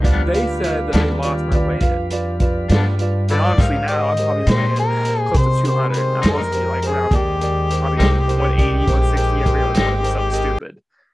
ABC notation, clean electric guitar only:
X:1
M:12/8
L:1/8
Q:3/8=68
K:Ablyd
V:1 name="Clean electric guitar"
[G,,F,=B,D] z2 [G,,F,B,D] z4 z [G,,F,B,D] z2 | [A,,G,CE] z2 [A,,G,CE] z4 z [A,,G,CE] z2 | z3 [A,,G,CE] z4 z [A,,G,CE] z2 |]